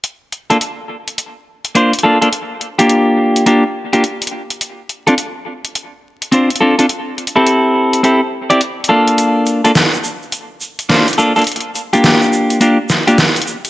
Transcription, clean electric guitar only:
X:1
M:4/4
L:1/16
Q:"Swing 16ths" 1/4=105
K:Bblyd
V:1 name="Clean electric guitar"
z3 [B,DFA] z8 [B,DFc] z [B,DFA] [B,DFA] | z3 [B,DFG]4- [B,DFG] [B,DFG] z2 [B,DFG] z4 | z3 [CDFA] z8 [CDFc] z [CDFA] [CDFA] | z3 [CEGA]4- [CEGA] [CEGA] z2 [CEGd] z2 [B,DFA]2- |
[B,DFA]3 [B,DFA] z8 [B,DFc] z [B,DFA] [B,DFA] | z3 [B,DFG]4- [B,DFG] [B,DFG] z2 [B,DFG] z4 |]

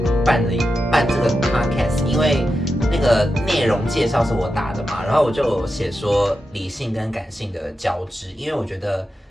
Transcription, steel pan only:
X:1
M:4/4
L:1/8
Q:"Swing 16ths" 1/4=87
K:Gm
V:1 name="Steel pan"
z8 | A, B, D F A, A, B, D | E G B, C D E G B, |]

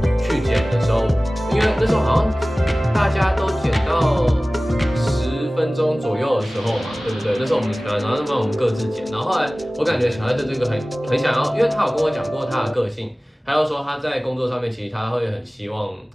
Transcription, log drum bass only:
X:1
M:4/4
L:1/16
Q:"Swing 16ths" 1/4=113
K:Am
V:1 name="Log drum bass" clef=bass
A,,,6 A,,,2 A,,,3 C,, z A,,, D,,2 | D,,3 E,,3 D,,2 D,,3 C,, D,,2 C,, _B,,, | C,,6 C,,2 z8 | z16 |
z16 | z16 |]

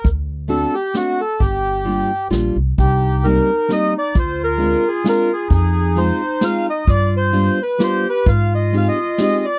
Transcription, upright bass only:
X:1
M:3/4
L:1/8
Q:"Swing" 1/4=131
K:Gm
V:1 name="Upright bass" clef=bass
D,,4 z2 | G,,,4 B,,, C,, | [K:Cm] C,,4 z2 | D,,4 z2 |
F,,4 z2 | G,,4 z2 | A,,4 z2 |]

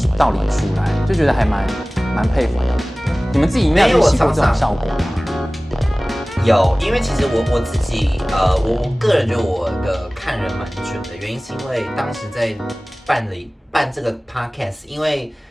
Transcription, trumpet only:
X:1
M:4/4
L:1/16
Q:"Swing 16ths" 1/4=109
K:Abdor
V:1 name="Trumpet"
z8 z2 A B B z B z | z4 z B z2 d d z6 | z8 z2 A B B B z2 | z d d e6 z6 z |
z8 z2 A B B z B z | z4 z B z2 d d z6 |]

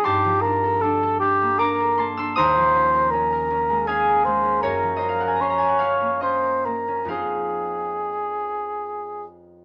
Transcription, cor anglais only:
X:1
M:3/4
L:1/8
Q:1/4=77
K:Fm
V:1 name="Cor anglais"
G B =A G B z | c2 B2 A c | B2 d2 c B | A4- A z |]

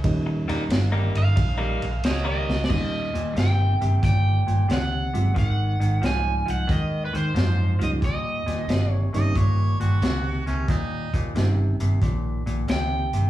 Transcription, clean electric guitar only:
X:1
M:4/4
L:1/16
Q:"Swing" 1/4=90
K:Ebmix
V:1 name="Clean electric guitar" clef=bass
z2 [E,G,B,E] z2 [E,G,B,E] z3 [E,G,B,E] z3 [E,G,B,E] z2 | [E,,B,,]2 [E,,B,,]2 [E,,C,]2 [E,,C,]2 [E,,B,,]2 [E,,B,,]2 [E,,C,]2 [E,,C,]2 | [A,,E,]2 [A,,E,]2 [A,,F,]2 [A,,F,]2 [A,,E,]2 [A,,E,]2 [A,,F,]2 [A,,F,]2 | [E,,B,,]2 [E,,B,,]2 [E,,C,]2 [E,,C,]2 [E,,B,,]2 [E,,B,,]2 [E,,C,]2 [E,,C,]2 |
[E,,B,,]2 [E,,B,,]2 [E,,C,]2 [E,,C,]2 [E,,B,,]2 [E,,B,,]2 [E,,C,]2 [E,,C,]2 |]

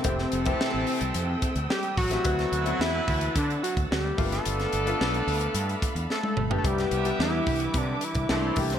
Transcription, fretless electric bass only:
X:1
M:4/4
L:1/16
Q:1/4=109
K:C
V:1 name="Fretless electric bass" clef=bass
F,,,2 F,,,2 z A,,, z C,, F,,2 z D,, z2 A,,,2 | D,,2 D,,2 E,,2 D,,2 D,2 z D,, D,,2 G,,,2 | G,,,2 G,,,2 B,,,2 D,,2 G,,2 z E,, z2 G,,,2 | C,,2 C,,2 E,,2 C,,2 C,2 z C,, C,,2 C,,2 |]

